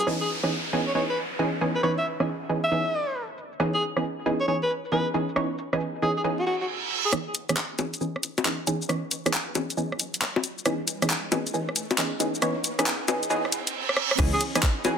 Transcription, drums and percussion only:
0.07 cross-stick medium
0.07 shaker soft
0.29 shaker medium
0.43 cross-stick medium
1.17 shaker medium
1.32 shaker soft
1.61 shaker medium
1.83 cross-stick medium
2.05 shaker medium
2.20 cross-stick medium
2.20 shaker soft
2.27 shaker soft
2.50 shaker medium
2.94 shaker medium
3.08 shaker soft
3.16 shaker soft
3.38 shaker medium
3.52 shaker soft
3.60 cross-stick medium
3.82 shaker medium
3.97 cross-stick medium
3.97 shaker soft
4.04 shaker soft
4.26 shaker medium
4.41 shaker soft
4.70 shaker medium
4.85 shaker soft
5.14 shaker medium
5.29 shaker soft
5.36 cross-stick medium
5.36 shaker soft
5.58 shaker medium
5.73 cross-stick medium
5.73 shaker soft
5.80 shaker soft
6.02 shaker medium
6.17 shaker soft
6.24 shaker soft
6.46 shaker medium
6.61 shaker soft
6.68 shaker soft
6.90 shaker medium
7.05 shaker soft
7.13 cross-stick medium
7.13 closed hi-hat medium
7.13 shaker soft
7.35 closed hi-hat loud
7.35 shaker medium
7.49 cross-stick medium
7.49 closed hi-hat medium
7.49 shaker soft
7.57 clap loud
7.57 closed hi-hat medium
7.57 shaker soft
7.79 closed hi-hat medium
7.79 high bongo medium
7.79 shaker medium
7.94 closed hi-hat soft
7.94 shaker soft
8.01 shaker soft
8.16 cross-stick soft
8.23 closed hi-hat loud
8.23 shaker medium
8.38 closed hi-hat medium
8.38 high bongo medium
8.38 shaker soft
8.45 clap loud
8.45 closed hi-hat medium
8.45 shaker soft
8.67 closed hi-hat medium
8.67 shaker medium
8.82 shaker soft
8.89 cross-stick medium
8.89 closed hi-hat medium
8.89 shaker soft
9.11 closed hi-hat loud
9.11 shaker medium
9.26 cross-stick medium
9.26 closed hi-hat medium
9.26 shaker soft
9.33 clap loud
9.33 closed hi-hat medium
9.55 closed hi-hat medium
9.55 high bongo medium
9.55 shaker medium
9.70 closed hi-hat soft
9.70 shaker soft
9.77 shaker soft
9.92 cross-stick soft
10.00 closed hi-hat loud
10.00 shaker medium
10.14 closed hi-hat medium
10.14 shaker soft
10.22 clap loud
10.22 closed hi-hat medium
10.36 high bongo medium
10.44 closed hi-hat medium
10.44 shaker medium
10.58 shaker soft
10.66 cross-stick medium
10.66 closed hi-hat medium
10.66 shaker soft
10.88 closed hi-hat loud
10.88 shaker medium
11.02 cross-stick medium
11.02 closed hi-hat medium
11.02 shaker soft
11.10 clap loud
11.10 closed hi-hat medium
11.32 closed hi-hat medium
11.32 high bongo medium
11.32 shaker medium
11.47 closed hi-hat soft
11.47 shaker soft
11.54 shaker soft
11.69 cross-stick soft
11.76 closed hi-hat loud
11.76 shaker medium
11.91 closed hi-hat medium
11.91 high bongo medium
11.91 shaker soft
11.98 clap loud
11.98 closed hi-hat medium
12.20 closed hi-hat medium
12.20 shaker medium
12.35 shaker soft
12.42 cross-stick medium
12.42 closed hi-hat medium
12.42 shaker soft
12.64 closed hi-hat loud
12.64 shaker medium
12.79 cross-stick medium
12.79 closed hi-hat medium
12.79 shaker soft
12.86 clap loud
12.86 closed hi-hat medium
13.08 closed hi-hat medium
13.08 high bongo medium
13.08 shaker medium
13.23 closed hi-hat soft
13.23 shaker soft
13.30 shaker soft
13.45 cross-stick soft
13.52 closed hi-hat loud
13.52 shaker medium
13.67 closed hi-hat medium
13.67 shaker soft
13.89 cross-stick medium
13.97 cross-stick medium
14.11 cross-stick medium
14.19 kick loud
14.19 cross-stick medium
14.19 closed hi-hat medium
14.19 crash loud
14.19 shaker soft
14.41 closed hi-hat loud
14.41 shaker medium
14.55 cross-stick medium
14.55 closed hi-hat medium
14.55 shaker soft
14.63 kick loud
14.63 clap loud
14.63 closed hi-hat medium
14.85 closed hi-hat medium
14.85 high bongo medium
14.85 shaker medium

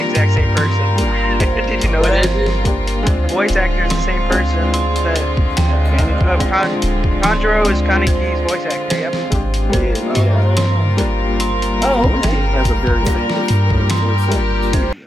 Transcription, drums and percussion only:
0.15 closed hi-hat medium
0.37 kick loud
0.57 snare loud
0.57 closed hi-hat medium
0.98 closed hi-hat medium
1.40 kick loud
1.40 closed hi-hat medium
1.81 closed hi-hat medium
2.04 closed hi-hat soft
2.23 snare loud
2.23 closed hi-hat medium
2.46 snare soft
2.65 kick medium
2.65 closed hi-hat medium
2.87 closed hi-hat soft
3.07 kick loud
3.07 closed hi-hat medium
3.29 closed hi-hat soft
3.48 closed hi-hat medium
3.90 snare loud
3.90 closed hi-hat medium
4.32 closed hi-hat medium
4.74 closed hi-hat medium
4.96 closed hi-hat soft
5.16 closed hi-hat medium
5.37 kick loud
5.57 snare loud
5.57 closed hi-hat medium
5.99 kick loud
5.99 closed hi-hat medium
6.21 kick loud
6.40 kick loud
6.40 closed hi-hat medium
6.63 snare soft
6.82 closed hi-hat medium
7.04 kick loud
7.23 snare loud
7.23 closed hi-hat medium
7.65 closed hi-hat medium
8.07 kick loud
8.07 closed hi-hat medium
8.49 closed hi-hat medium
8.71 closed hi-hat soft
8.90 snare loud
8.90 closed hi-hat medium
9.13 snare soft
9.32 kick loud
9.32 closed hi-hat medium
9.54 closed hi-hat soft
9.73 kick loud
9.73 closed hi-hat medium
9.95 closed hi-hat soft
10.15 closed hi-hat medium
10.57 snare loud
10.57 closed hi-hat loud
10.98 closed hi-hat medium
11.40 closed hi-hat medium
11.62 closed hi-hat soft
11.82 closed hi-hat medium
12.04 kick medium
12.23 snare loud
12.23 closed hi-hat medium
12.65 kick loud
12.65 closed hi-hat medium
12.87 kick medium
13.07 kick loud
13.07 closed hi-hat medium
13.30 snare soft
13.48 closed hi-hat medium
13.70 kick loud
13.90 snare loud
13.90 closed hi-hat loud
14.32 closed hi-hat medium
14.73 kick loud
14.73 closed hi-hat medium

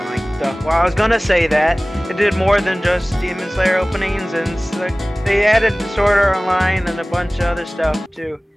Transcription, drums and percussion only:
0.07 closed hi-hat soft
0.17 kick medium
0.17 snare medium
0.17 closed hi-hat medium
0.17 tambourine medium
0.34 closed hi-hat soft
0.44 snare loud
0.44 closed hi-hat medium
0.44 tambourine loud
0.61 kick medium
0.61 closed hi-hat medium
0.71 closed hi-hat medium
0.71 tambourine medium
0.87 closed hi-hat medium
0.98 kick loud
0.98 closed hi-hat medium
0.98 tambourine medium
1.14 closed hi-hat medium
1.24 kick medium
1.24 closed hi-hat medium
1.24 tambourine medium
1.41 kick loud
1.41 closed hi-hat medium
1.51 snare loud
1.51 closed hi-hat medium
1.51 tambourine medium
1.68 closed hi-hat soft
1.78 kick medium
1.78 open hi-hat medium
1.78 tambourine medium
1.94 snare medium
1.94 closed hi-hat soft
2.05 closed hi-hat medium
2.21 closed hi-hat soft
2.31 snare medium
2.31 closed hi-hat medium
2.31 tambourine medium
2.48 kick medium
2.48 closed hi-hat soft
2.58 snare loud
2.58 closed hi-hat medium
2.58 tambourine medium
2.75 closed hi-hat medium
2.85 kick loud
2.85 open hi-hat medium
2.85 tambourine medium
3.01 closed hi-hat medium
3.12 kick loud
3.12 closed hi-hat medium
3.12 tambourine medium
3.28 closed hi-hat medium
3.39 closed hi-hat medium
3.39 tambourine medium
3.55 closed hi-hat medium
3.65 snare loud
3.65 closed hi-hat medium
3.65 tambourine loud
3.82 closed hi-hat soft
3.92 kick medium
3.92 open hi-hat medium
3.92 tambourine medium
4.09 closed hi-hat soft
4.19 closed hi-hat medium
4.36 closed hi-hat medium
4.46 kick medium
4.46 snare medium
4.46 closed hi-hat medium
4.46 tambourine medium
4.62 closed hi-hat soft
4.73 snare loud
4.73 closed hi-hat medium
4.73 tambourine medium
4.89 kick medium
4.89 closed hi-hat medium
4.99 closed hi-hat medium
4.99 tambourine medium
5.16 closed hi-hat medium
5.26 kick loud
5.26 closed hi-hat medium
5.26 tambourine medium
5.43 closed hi-hat medium
5.53 kick medium
5.53 closed hi-hat medium
5.53 tambourine medium
5.69 kick medium
5.69 closed hi-hat medium
5.80 snare loud
5.80 closed hi-hat medium
5.80 tambourine loud
5.96 closed hi-hat soft
6.06 kick medium
6.06 open hi-hat medium
6.06 tambourine medium
6.23 closed hi-hat soft
6.34 closed hi-hat medium
6.50 closed hi-hat medium
6.60 snare medium
6.60 closed hi-hat medium
6.60 tambourine medium
6.76 kick medium
6.76 closed hi-hat soft
6.87 snare loud
6.87 closed hi-hat medium
6.87 tambourine loud
7.03 closed hi-hat medium
7.13 kick medium
7.13 closed hi-hat medium
7.13 tambourine medium
7.30 closed hi-hat medium
7.40 kick loud
7.40 closed hi-hat medium
7.40 tambourine medium
7.57 closed hi-hat medium
7.67 closed hi-hat medium
7.67 tambourine medium
7.84 closed hi-hat medium
7.94 snare loud
7.94 closed hi-hat medium
7.94 tambourine loud

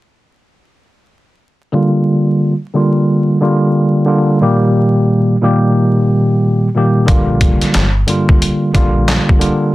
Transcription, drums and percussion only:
7.08 kick loud
7.08 closed hi-hat medium
7.41 kick loud
7.41 closed hi-hat medium
7.62 snare soft
7.62 closed hi-hat medium
7.74 snare loud
7.74 clap medium
7.74 closed hi-hat medium
8.08 closed hi-hat medium
8.29 kick loud
8.42 closed hi-hat loud
8.74 kick medium
8.74 closed hi-hat medium
9.08 snare loud
9.08 clap medium
9.08 closed hi-hat medium
9.29 kick medium
9.41 closed hi-hat medium

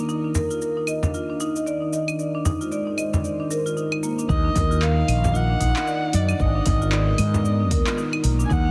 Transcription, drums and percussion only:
0.09 shaker soft
0.35 frame drum medium
0.35 shaker medium
0.51 shaker soft
0.62 shaker soft
0.87 claves soft
0.87 shaker medium
1.03 frame drum medium
1.03 shaker soft
1.14 shaker soft
1.40 shaker medium
1.56 shaker soft
1.67 shaker soft
1.93 shaker medium
2.08 claves medium
2.08 shaker soft
2.19 shaker soft
2.45 frame drum medium
2.45 shaker medium
2.61 shaker soft
2.72 shaker soft
2.98 claves soft
2.98 shaker medium
3.14 frame drum medium
3.14 shaker soft
3.24 shaker soft
3.51 shaker medium
3.67 shaker soft
3.77 shaker soft
3.92 claves medium
4.03 shaker medium
4.19 shaker soft
4.29 kick loud
4.29 shaker soft
4.56 kick loud
4.56 open hi-hat medium
4.56 frame drum medium
4.56 shaker medium
4.72 shaker soft
4.82 clap medium
4.82 shaker soft
5.08 open hi-hat medium
5.08 claves medium
5.08 shaker medium
5.24 frame drum loud
5.24 shaker soft
5.35 shaker soft
5.61 kick medium
5.61 open hi-hat medium
5.61 shaker medium
5.76 clap medium
5.76 shaker soft
5.87 shaker soft
6.13 open hi-hat medium
6.13 shaker medium
6.29 claves medium
6.29 shaker soft
6.40 kick loud
6.40 shaker soft
6.66 kick loud
6.66 open hi-hat medium
6.66 frame drum medium
6.66 shaker medium
6.82 shaker soft
6.92 clap medium
6.92 shaker soft
7.18 open hi-hat medium
7.18 claves medium
7.18 shaker medium
7.34 frame drum loud
7.34 shaker soft
7.45 shaker soft
7.71 kick loud
7.71 open hi-hat medium
7.71 shaker medium
7.87 clap medium
7.87 shaker soft
7.98 shaker soft
8.13 claves medium
8.24 open hi-hat medium
8.24 shaker medium
8.40 shaker soft
8.51 kick loud
8.51 shaker soft

